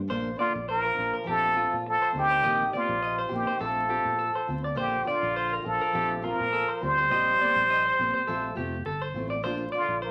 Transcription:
0.08 fingered electric bass A#1, steel-string acoustic guitar F3 A#3 D4, clean electric guitar C5
0.36 steel-string acoustic guitar A#3 D4, clean electric guitar D5
0.41 trombone D3, muted trumpet F4
0.55 fingered electric bass A#1
0.69 trombone F3, muted trumpet A#4, clean electric guitar C5
0.85 clean electric guitar A#4
0.94 steel-string acoustic guitar A#3 D4
0.98 fingered electric bass A#1
1.14 clean electric guitar A#4
1.24 steel-string acoustic guitar F3 A3 C4, clean electric guitar G4
1.28 fingered electric bass A#1, trombone F3, muted trumpet A4
1.53 steel-string acoustic guitar A3 C4, clean electric guitar F4
1.73 fingered electric bass A#2
1.86 trombone F3, muted trumpet A4, muted clean electric guitar stroke
2.02 clean electric guitar C5
2.12 fingered electric bass D2, steel-string acoustic guitar A3 C4
2.17 trombone D#3, muted trumpet G4
2.31 clean electric guitar C5
2.43 fingered electric bass A#1, steel-string acoustic guitar D#3 A#3 C4 G4, clean electric guitar D#5
2.72 trombone C3, steel-string acoustic guitar A#3 C4 G4, clean electric guitar D5
2.77 muted trumpet F4
2.89 fingered electric bass A#1
3.02 clean electric guitar D#5
3.18 clean electric guitar C5
3.29 fingered electric bass A#1, steel-string acoustic guitar A#3 C4 G4
3.34 trombone D#3, muted trumpet G4
3.47 clean electric guitar C5
3.59 fingered electric bass A#1, steel-string acoustic guitar A3 C4 F4, clean electric guitar A4, muted trumpet A4
3.64 trombone F3
3.88 steel-string acoustic guitar C4 F4, clean electric guitar G4
4.05 fingered electric bass A#2
4.19 clean electric guitar A4
4.35 clean electric guitar C5
4.48 fingered electric bass D2, steel-string acoustic guitar C4 F4
4.64 clean electric guitar D5
4.75 fingered electric bass A#1, trombone D3, steel-string acoustic guitar A#3 D4 F4, muted trumpet G4, clean electric guitar C5
5.05 trombone D3, steel-string acoustic guitar D4 F4, muted trumpet F4, clean electric guitar D5
5.23 fingered electric bass A#1
5.36 clean electric guitar C5
5.53 clean electric guitar A#4
5.62 trombone F3, steel-string acoustic guitar D4 F4, muted trumpet A4
5.66 fingered electric bass A#1
5.81 clean electric guitar A#4
5.93 fingered electric bass A#1, steel-string acoustic guitar F3 A3 C4 F4, clean electric guitar G4
6.22 steel-string acoustic guitar A3 C4 F4, clean electric guitar F4, muted trumpet A#4
6.26 trombone F3
6.40 fingered electric bass A#2
6.53 clean electric guitar A4
6.68 clean electric guitar C5
6.81 fingered electric bass D2, trombone G3, steel-string acoustic guitar A3 C4 F4, muted trumpet C5
6.98 clean electric guitar C5
7.09 fingered electric bass A#1, steel-string acoustic guitar D#3 A#3 C4 G4, clean electric guitar D#5
7.38 steel-string acoustic guitar A#3 C4 G4, clean electric guitar D5
7.56 fingered electric bass A#1
7.70 clean electric guitar D#5
7.85 clean electric guitar C5
7.98 fingered electric bass A#1, steel-string acoustic guitar A#3 C4 G4
8.14 clean electric guitar C5
8.27 fingered electric bass A#1, steel-string acoustic guitar F3 A3 C4 F4, clean electric guitar A4
8.55 fingered electric bass F1, steel-string acoustic guitar A3 C4 F4, clean electric guitar G4
8.86 fingered electric bass G1, clean electric guitar A4
9.01 clean electric guitar C5
9.14 fingered electric bass A1, steel-string acoustic guitar A3 C4 F4
9.30 clean electric guitar D5
9.43 fingered electric bass A#1, steel-string acoustic guitar A#3 D4 F4, clean electric guitar C5
9.72 steel-string acoustic guitar F4, clean electric guitar D5
9.76 trombone D3, steel-string acoustic guitar D4, muted trumpet F4
9.89 fingered electric bass A#1
10.02 muted trumpet A#4, clean electric guitar C5
10.07 trombone F3

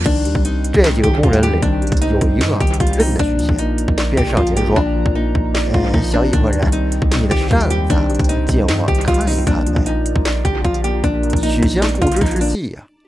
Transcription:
0.06 808-style bass C2, analog synth pad D#3 C5 D5 G5, grand piano D#3, nylon-string guitar D4, kick, closed hi-hat, crash
0.25 808-style bass D#2, grand piano G3, closed hi-hat
0.35 808-style bass C2, kick
0.45 grand piano C4, nylon-string guitar D#4, closed hi-hat
0.64 closed hi-hat
0.74 808-style bass C2, kick
0.84 grand piano D#4, snare, clap, closed hi-hat
1.03 808-style bass C2, grand piano D#3, nylon-string guitar G4, kick, closed hi-hat
1.23 808-style bass D#2, grand piano G3, nylon-string guitar F4, kick, closed hi-hat
1.33 closed hi-hat
1.43 grand piano C4, nylon-string guitar G4, closed hi-hat
1.62 808-style bass C2, grand piano D#3, nylon-string guitar D4, kick, closed hi-hat
1.82 808-style bass A#1, grand piano G3, closed hi-hat
1.87 closed hi-hat
1.92 808-style bass C2, kick, closed hi-hat
1.97 closed hi-hat
2.01 grand piano C4, nylon-string guitar D#4, closed hi-hat
2.21 808-style bass C2, kick, closed hi-hat
2.41 808-style bass G2, grand piano D#4, snare, clap, closed hi-hat
2.60 808-style bass C2, grand piano D#3, nylon-string guitar G4, kick, closed hi-hat
2.67 closed hi-hat
2.74 closed hi-hat
2.80 808-style bass C2, grand piano G3, nylon-string guitar F4, kick, closed hi-hat
2.87 closed hi-hat
2.93 closed hi-hat
3.00 grand piano C4, nylon-string guitar D#4, open hi-hat
3.19 808-style bass A#1, grand piano A#2, nylon-string guitar D4, analog synth pad F4 A#4 A#5, kick, closed hi-hat
3.39 808-style bass D2, grand piano F3, closed hi-hat
3.49 808-style bass A#1, kick
3.58 grand piano A#3, nylon-string guitar D#4, closed hi-hat
3.78 closed hi-hat
3.88 808-style bass A#1, kick
3.98 grand piano D5, snare, clap, closed hi-hat
4.17 808-style bass A#1, grand piano D3, nylon-string guitar G4, kick, closed hi-hat
4.37 808-style bass A#1, grand piano F3, nylon-string guitar F4, kick, closed hi-hat
4.47 closed hi-hat
4.57 grand piano A#3, nylon-string guitar G4, closed hi-hat
4.76 808-style bass A#1, grand piano A#2, nylon-string guitar D4, kick
4.96 grand piano F3
5.06 808-style bass A#1, kick
5.15 grand piano A#3, nylon-string guitar D#4
5.35 808-style bass A#1, kick
5.54 grand piano D5, snare, clap
5.74 808-style bass A#1, grand piano D3, nylon-string guitar F4, kick
5.93 808-style bass A#1, grand piano F3, nylon-string guitar D#4, kick
6.13 grand piano A#3, nylon-string guitar D4
6.33 808-style bass C2, analog synth pad D#3 C5 G5, grand piano D#3, nylon-string guitar D4, kick, closed hi-hat
6.52 808-style bass D#2, grand piano G3, closed hi-hat
6.63 808-style bass C2, kick
6.72 grand piano C4, nylon-string guitar D#4, closed hi-hat
6.92 closed hi-hat
7.02 808-style bass C2, kick
7.12 grand piano D#4, snare, clap, closed hi-hat
7.31 808-style bass C2, grand piano D#3, nylon-string guitar G4, kick, closed hi-hat
7.51 808-style bass D#2, grand piano G3, nylon-string guitar F4, kick, closed hi-hat
7.61 closed hi-hat
7.70 grand piano C4, nylon-string guitar G4, closed hi-hat
7.90 808-style bass C2, grand piano D#3, nylon-string guitar D4, kick, closed hi-hat
8.09 808-style bass A#1, grand piano G3, closed hi-hat
8.15 closed hi-hat
8.19 808-style bass C2, kick, closed hi-hat
8.24 closed hi-hat
8.29 grand piano C4, nylon-string guitar D#4, closed hi-hat
8.49 808-style bass C2, kick, closed hi-hat
8.68 808-style bass G2, grand piano D#4, snare, clap, closed hi-hat
8.88 808-style bass C2, grand piano D#3, nylon-string guitar G4, kick, closed hi-hat
8.95 closed hi-hat
9.01 closed hi-hat
9.08 808-style bass C2, grand piano G3, nylon-string guitar F4, kick, closed hi-hat
9.14 closed hi-hat
9.21 closed hi-hat
9.27 grand piano C4, nylon-string guitar D#4, open hi-hat
9.47 808-style bass A#1, grand piano A#2, nylon-string guitar D4, analog synth pad F4 A#4 D5 A#5, kick, closed hi-hat
9.66 808-style bass D2, grand piano F3, closed hi-hat
9.76 808-style bass A#1, kick
9.86 grand piano A#3, nylon-string guitar D#4, closed hi-hat
10.06 closed hi-hat
10.16 808-style bass A#1, kick
10.25 grand piano D5, snare, clap, closed hi-hat
10.45 808-style bass A#1, grand piano D3, nylon-string guitar G4, kick, closed hi-hat
10.64 808-style bass A#1, grand piano F3, nylon-string guitar F4, kick, closed hi-hat
10.74 closed hi-hat
10.84 grand piano A#3, nylon-string guitar G4, closed hi-hat
11.04 808-style bass A#1, grand piano A#2, nylon-string guitar D4, kick, closed hi-hat
11.23 grand piano F3, closed hi-hat
11.30 808-style bass A#1, kick, closed hi-hat
11.36 closed hi-hat
11.42 grand piano A#3, nylon-string guitar D#4, closed hi-hat
11.63 808-style bass A#1, kick, closed hi-hat
11.82 grand piano D5, snare, clap, closed hi-hat
11.89 closed hi-hat
11.95 closed hi-hat
12.01 808-style bass A#1, grand piano D3, nylon-string guitar F4, kick, closed hi-hat
12.07 closed hi-hat
12.12 closed hi-hat
12.16 closed hi-hat
12.21 808-style bass A#1, grand piano F3, nylon-string guitar D#4, kick
12.26 closed hi-hat
12.31 closed hi-hat
12.36 closed hi-hat
12.41 grand piano A#3, nylon-string guitar D4, open hi-hat

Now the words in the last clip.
这几个工人里有一个认得许仙，便上前说：“嗯，小乙官人，你的扇子借我看一看呗。”许仙不知是计呀，